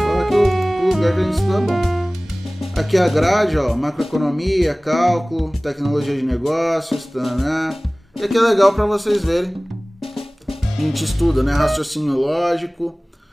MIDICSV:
0, 0, Header, 1, 5, 480
1, 0, Start_track
1, 0, Tempo, 462963
1, 1425, Time_signature, 4, 2, 24, 8
1, 12220, End_track
2, 0, Start_track
2, 0, Title_t, "Alto saxophone"
2, 0, Program_c, 0, 65
2, 0, Note_on_c, 0, 68, 99
2, 285, Note_off_c, 0, 68, 0
2, 325, Note_on_c, 0, 66, 98
2, 977, Note_on_c, 0, 63, 72
2, 993, Note_off_c, 0, 66, 0
2, 1433, Note_on_c, 0, 67, 85
2, 1448, Note_off_c, 0, 63, 0
2, 1729, Note_off_c, 0, 67, 0
2, 1735, Note_on_c, 0, 65, 89
2, 2188, Note_off_c, 0, 65, 0
2, 12024, Note_on_c, 0, 75, 86
2, 12220, Note_off_c, 0, 75, 0
2, 12220, End_track
3, 0, Start_track
3, 0, Title_t, "Upright bass"
3, 0, Program_c, 1, 32
3, 0, Note_on_c, 1, 39, 89
3, 142, Note_off_c, 1, 39, 0
3, 142, Note_on_c, 1, 35, 55
3, 297, Note_off_c, 1, 35, 0
3, 304, Note_on_c, 1, 32, 61
3, 450, Note_off_c, 1, 32, 0
3, 456, Note_on_c, 1, 42, 85
3, 762, Note_off_c, 1, 42, 0
3, 942, Note_on_c, 1, 44, 92
3, 1109, Note_off_c, 1, 44, 0
3, 1109, Note_on_c, 1, 42, 60
3, 1257, Note_off_c, 1, 42, 0
3, 1263, Note_on_c, 1, 39, 73
3, 1413, Note_off_c, 1, 39, 0
3, 1421, Note_on_c, 1, 43, 89
3, 1888, Note_off_c, 1, 43, 0
3, 1899, Note_on_c, 1, 41, 98
3, 2367, Note_off_c, 1, 41, 0
3, 2375, Note_on_c, 1, 42, 82
3, 2845, Note_off_c, 1, 42, 0
3, 2858, Note_on_c, 1, 44, 87
3, 3326, Note_off_c, 1, 44, 0
3, 3338, Note_on_c, 1, 41, 75
3, 3655, Note_off_c, 1, 41, 0
3, 11012, Note_on_c, 1, 44, 83
3, 11483, Note_off_c, 1, 44, 0
3, 11493, Note_on_c, 1, 32, 90
3, 11964, Note_off_c, 1, 32, 0
3, 11980, Note_on_c, 1, 34, 78
3, 12220, Note_off_c, 1, 34, 0
3, 12220, End_track
4, 0, Start_track
4, 0, Title_t, "Muted upright bass strokes"
4, 791, Note_on_c, 9, 29, 41
4, 894, Note_off_c, 9, 29, 0
4, 10863, Note_on_c, 9, 29, 48
4, 10967, Note_off_c, 9, 29, 0
4, 12220, End_track
5, 0, Start_track
5, 0, Title_t, "Drums"
5, 311, Note_on_c, 9, 38, 56
5, 415, Note_off_c, 9, 38, 0
5, 464, Note_on_c, 9, 51, 63
5, 465, Note_on_c, 9, 36, 25
5, 568, Note_off_c, 9, 36, 0
5, 568, Note_off_c, 9, 51, 0
5, 943, Note_on_c, 9, 44, 57
5, 943, Note_on_c, 9, 51, 60
5, 944, Note_on_c, 9, 36, 19
5, 1047, Note_off_c, 9, 36, 0
5, 1047, Note_off_c, 9, 44, 0
5, 1047, Note_off_c, 9, 51, 0
5, 1424, Note_on_c, 9, 36, 17
5, 1426, Note_on_c, 9, 51, 58
5, 1527, Note_off_c, 9, 36, 0
5, 1530, Note_off_c, 9, 51, 0
5, 1745, Note_on_c, 9, 51, 48
5, 1848, Note_off_c, 9, 51, 0
5, 1899, Note_on_c, 9, 44, 67
5, 1899, Note_on_c, 9, 51, 64
5, 1901, Note_on_c, 9, 36, 23
5, 2003, Note_off_c, 9, 44, 0
5, 2003, Note_off_c, 9, 51, 0
5, 2004, Note_off_c, 9, 36, 0
5, 2224, Note_on_c, 9, 51, 47
5, 2328, Note_off_c, 9, 51, 0
5, 2380, Note_on_c, 9, 36, 25
5, 2380, Note_on_c, 9, 51, 64
5, 2483, Note_off_c, 9, 51, 0
5, 2484, Note_off_c, 9, 36, 0
5, 2539, Note_on_c, 9, 38, 28
5, 2643, Note_off_c, 9, 38, 0
5, 2705, Note_on_c, 9, 38, 42
5, 2809, Note_off_c, 9, 38, 0
5, 2859, Note_on_c, 9, 44, 56
5, 2859, Note_on_c, 9, 51, 65
5, 2861, Note_on_c, 9, 36, 24
5, 2963, Note_off_c, 9, 44, 0
5, 2963, Note_off_c, 9, 51, 0
5, 2965, Note_off_c, 9, 36, 0
5, 3187, Note_on_c, 9, 51, 51
5, 3188, Note_on_c, 9, 38, 61
5, 3291, Note_off_c, 9, 51, 0
5, 3292, Note_off_c, 9, 38, 0
5, 3331, Note_on_c, 9, 38, 79
5, 3435, Note_off_c, 9, 38, 0
5, 3663, Note_on_c, 9, 36, 81
5, 3766, Note_off_c, 9, 36, 0
5, 3815, Note_on_c, 9, 44, 58
5, 3819, Note_on_c, 9, 36, 86
5, 3918, Note_off_c, 9, 44, 0
5, 3923, Note_off_c, 9, 36, 0
5, 4142, Note_on_c, 9, 38, 91
5, 4246, Note_off_c, 9, 38, 0
5, 4301, Note_on_c, 9, 48, 94
5, 4405, Note_off_c, 9, 48, 0
5, 4628, Note_on_c, 9, 36, 63
5, 4732, Note_off_c, 9, 36, 0
5, 4784, Note_on_c, 9, 36, 70
5, 4785, Note_on_c, 9, 44, 59
5, 4887, Note_off_c, 9, 36, 0
5, 4889, Note_off_c, 9, 44, 0
5, 5109, Note_on_c, 9, 48, 91
5, 5213, Note_off_c, 9, 48, 0
5, 5265, Note_on_c, 9, 43, 89
5, 5369, Note_off_c, 9, 43, 0
5, 5589, Note_on_c, 9, 36, 78
5, 5693, Note_off_c, 9, 36, 0
5, 5743, Note_on_c, 9, 36, 78
5, 5744, Note_on_c, 9, 44, 53
5, 5846, Note_off_c, 9, 36, 0
5, 5848, Note_off_c, 9, 44, 0
5, 6066, Note_on_c, 9, 43, 86
5, 6169, Note_off_c, 9, 43, 0
5, 6220, Note_on_c, 9, 38, 42
5, 6324, Note_off_c, 9, 38, 0
5, 6542, Note_on_c, 9, 36, 66
5, 6645, Note_off_c, 9, 36, 0
5, 6692, Note_on_c, 9, 44, 53
5, 6795, Note_off_c, 9, 44, 0
5, 7169, Note_on_c, 9, 38, 91
5, 7272, Note_off_c, 9, 38, 0
5, 7498, Note_on_c, 9, 38, 53
5, 7601, Note_off_c, 9, 38, 0
5, 7652, Note_on_c, 9, 44, 56
5, 7655, Note_on_c, 9, 36, 81
5, 7755, Note_off_c, 9, 44, 0
5, 7759, Note_off_c, 9, 36, 0
5, 7980, Note_on_c, 9, 38, 36
5, 8084, Note_off_c, 9, 38, 0
5, 8135, Note_on_c, 9, 36, 82
5, 8239, Note_off_c, 9, 36, 0
5, 8457, Note_on_c, 9, 38, 32
5, 8561, Note_off_c, 9, 38, 0
5, 8612, Note_on_c, 9, 44, 63
5, 8613, Note_on_c, 9, 48, 99
5, 8715, Note_off_c, 9, 44, 0
5, 8716, Note_off_c, 9, 48, 0
5, 8942, Note_on_c, 9, 38, 53
5, 9046, Note_off_c, 9, 38, 0
5, 9098, Note_on_c, 9, 36, 76
5, 9201, Note_off_c, 9, 36, 0
5, 9422, Note_on_c, 9, 38, 39
5, 9525, Note_off_c, 9, 38, 0
5, 9578, Note_on_c, 9, 36, 89
5, 9578, Note_on_c, 9, 44, 62
5, 9682, Note_off_c, 9, 36, 0
5, 9682, Note_off_c, 9, 44, 0
5, 9903, Note_on_c, 9, 47, 39
5, 10006, Note_off_c, 9, 47, 0
5, 10061, Note_on_c, 9, 43, 50
5, 10165, Note_off_c, 9, 43, 0
5, 10389, Note_on_c, 9, 38, 35
5, 10493, Note_off_c, 9, 38, 0
5, 10538, Note_on_c, 9, 44, 60
5, 10539, Note_on_c, 9, 38, 54
5, 10642, Note_off_c, 9, 44, 0
5, 10643, Note_off_c, 9, 38, 0
5, 10869, Note_on_c, 9, 38, 49
5, 10973, Note_off_c, 9, 38, 0
5, 11018, Note_on_c, 9, 36, 60
5, 11020, Note_on_c, 9, 49, 72
5, 11121, Note_off_c, 9, 36, 0
5, 11124, Note_off_c, 9, 49, 0
5, 11180, Note_on_c, 9, 38, 30
5, 11283, Note_off_c, 9, 38, 0
5, 11337, Note_on_c, 9, 38, 47
5, 11441, Note_off_c, 9, 38, 0
5, 11497, Note_on_c, 9, 36, 29
5, 11497, Note_on_c, 9, 44, 61
5, 11497, Note_on_c, 9, 51, 74
5, 11601, Note_off_c, 9, 36, 0
5, 11601, Note_off_c, 9, 44, 0
5, 11601, Note_off_c, 9, 51, 0
5, 11976, Note_on_c, 9, 51, 66
5, 11978, Note_on_c, 9, 36, 21
5, 12079, Note_off_c, 9, 51, 0
5, 12081, Note_off_c, 9, 36, 0
5, 12220, End_track
0, 0, End_of_file